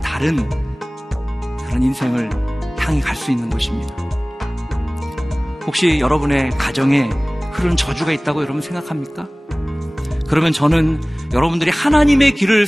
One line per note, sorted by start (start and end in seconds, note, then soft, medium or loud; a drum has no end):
0.00 0.30 D#2 loud
0.00 1.96 D#3 medium
0.00 1.97 G#3 medium
0.00 4.67 G#3 medium
0.00 1.98 A#3 medium
0.00 3.47 D#4 medium
0.00 0.22 G#4 loud
0.00 2.01 G#4 medium
0.00 2.29 A#4 medium
0.00 7.07 A#5 medium
0.08 high agogo medium
0.21 0.30 A#4 loud
0.21 shaker medium
0.38 0.74 C2 medium
0.38 cross-stick loud
0.38 high agogo medium
0.38 shaker medium
0.51 0.60 A#4 loud
0.51 kick medium
0.51 low woodblock medium
0.51 shaker medium
0.81 1.41 G#4 loud
0.81 cross-stick loud
0.81 high agogo medium
0.81 shaker soft
0.97 shaker medium
1.11 1.59 A#1 loud
1.11 kick loud
1.11 shaker medium
1.28 high agogo medium
1.42 2.04 G#4 loud
1.42 shaker medium
1.58 1.83 D#2 medium
1.58 high agogo medium
1.58 shaker medium
1.71 kick medium
1.71 low woodblock medium
1.71 shaker medium
2.00 2.28 D#3 soft
2.00 2.29 G#3 soft
2.00 2.32 A#3 soft
2.00 2.58 D#4 medium
2.00 2.32 G#4 medium
2.00 cross-stick medium
2.00 clap medium
2.00 shaker soft
2.18 high agogo medium
2.18 shaker medium
2.29 2.70 G#1 loud
2.29 3.48 D#3 medium
2.29 3.49 G#3 medium
2.29 3.49 B3 medium
2.29 3.50 B4 medium
2.29 kick loud
2.29 cross-stick loud
2.29 shaker medium
2.34 3.50 B4 medium
2.48 high agogo medium
2.61 3.17 F4 loud
2.61 shaker medium
2.78 3.14 B1 medium
2.78 cross-stick loud
2.78 high agogo medium
2.78 shaker medium
2.91 kick loud
2.91 low woodblock medium
2.91 shaker medium
3.16 3.22 G#4 medium
3.21 3.30 G4 loud
3.21 cross-stick medium
3.21 high agogo medium
3.21 shaker medium
3.37 shaker medium
3.49 3.90 C#2 loud
3.49 4.68 F3 medium
3.49 4.68 G#3 medium
3.49 4.69 C#4 medium
3.49 4.70 F4 medium
3.49 4.38 G#4 loud
3.49 4.70 C#5 medium
3.49 kick loud
3.49 shaker medium
3.54 4.70 G#4 medium
3.68 high agogo medium
3.82 shaker medium
3.98 4.09 F2 medium
3.98 high agogo medium
3.98 shaker medium
4.11 kick medium
4.11 low woodblock medium
4.11 shaker medium
4.41 4.66 A#1 loud
4.41 5.02 G#4 loud
4.41 cross-stick medium
4.41 clap medium
4.41 shaker soft
4.58 high agogo medium
4.58 shaker medium
4.69 5.10 D#2 loud
4.69 6.46 D#3 medium
4.69 6.47 G#3 medium
4.69 9.47 G#3 medium
4.69 6.48 A#3 medium
4.69 8.28 D#4 medium
4.69 7.09 A#4 medium
4.69 kick loud
4.69 cross-stick loud
4.69 shaker medium
4.74 6.49 G#4 medium
4.88 high agogo medium
5.01 5.31 A#4 loud
5.01 shaker medium
5.18 5.54 C2 medium
5.18 cross-stick loud
5.18 high agogo medium
5.18 shaker medium
5.31 5.62 A#4 loud
5.31 kick medium
5.31 low woodblock medium
5.31 shaker medium
5.61 5.67 G#4 loud
5.61 cross-stick loud
5.61 high agogo medium
5.61 shaker medium
5.77 5.92 G#4 loud
5.77 shaker medium
5.91 6.39 A#1 loud
5.91 6.16 G4 loud
5.91 kick loud
5.91 shaker medium
6.08 high agogo medium
6.16 6.22 A#4 medium
6.22 6.52 G#4 loud
6.22 shaker medium
6.38 6.63 D#2 medium
6.38 high agogo medium
6.38 shaker medium
6.50 7.07 D#3 medium
6.50 7.09 G#3 soft
6.50 7.11 A#3 soft
6.50 7.12 G#4 medium
6.50 6.98 A#4 loud
6.50 kick medium
6.50 low woodblock medium
6.50 shaker medium
6.81 cross-stick medium
6.81 clap medium
6.81 shaker soft
6.97 7.12 C5 loud
6.97 high agogo medium
6.97 shaker medium
7.09 7.50 G#1 loud
7.09 8.27 D#3 medium
7.09 8.28 G#3 medium
7.09 8.30 B3 medium
7.09 8.29 B3 medium
7.09 7.42 A#4 loud
7.09 9.49 D#5 medium
7.09 kick loud
7.09 cross-stick loud
7.09 shaker medium
7.14 7.20 G4 medium
7.20 8.33 D#4 medium
7.28 high agogo medium
7.41 7.70 G#4 loud
7.41 shaker medium
7.58 7.94 B1 medium
7.58 cross-stick loud
7.58 high agogo medium
7.58 shaker medium
7.71 8.03 G4 medium
7.71 kick medium
7.71 low woodblock medium
7.71 shaker medium
8.01 9.18 F4 medium
8.01 cross-stick medium
8.01 clap medium
8.01 open hi-hat medium
8.01 high agogo medium
8.01 shaker medium
8.17 shaker medium
8.29 9.48 F3 medium
8.29 9.48 G#3 medium
8.29 9.49 C#4 medium
8.29 9.50 F4 medium
8.29 9.50 C#5 medium
8.34 9.50 G#4 medium
9.49 9.90 D#2 loud
9.49 11.56 D#3 medium
9.49 11.57 G#3 medium
9.49 11.58 A#3 medium
9.49 kick loud
9.49 cross-stick loud
9.49 shaker medium
9.54 11.58 G#4 medium
9.68 high agogo medium
9.81 shaker medium
9.98 10.34 C2 medium
9.98 cross-stick loud
9.98 high agogo medium
9.98 shaker medium
10.11 kick medium
10.11 low woodblock medium
10.11 shaker medium
10.41 cross-stick medium
10.41 high agogo medium
10.41 shaker soft
10.57 shaker medium
10.71 11.19 A#1 loud
10.71 kick loud
10.71 shaker medium
10.88 high agogo medium
11.02 shaker medium
11.18 11.42 D#2 medium
11.18 high agogo medium
11.18 shaker medium
11.31 kick medium
11.31 low woodblock medium
11.31 shaker medium
11.60 11.87 D#3 medium
11.60 11.89 G#3 medium
11.60 11.91 A#3 medium
11.60 11.92 G#4 medium
11.60 cross-stick medium
11.60 shaker soft
11.77 high agogo medium
11.77 shaker medium
11.89 12.30 G#1 loud
11.89 12.38 D#3 medium
11.89 12.38 G#3 medium
11.89 12.38 B3 medium
11.89 kick loud
11.89 cross-stick loud
11.89 shaker medium
11.94 12.00 G4 medium
12.00 12.38 G#4 medium
12.08 high agogo medium
12.21 shaker medium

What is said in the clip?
다른 그런 인생을 향해 갈수 있는 것입니다. 혹시 여러분의 가정에 흐르는 저주가 있다고 여러분 생각합니까? 그러면 저는 여러분들이 하나님의 길을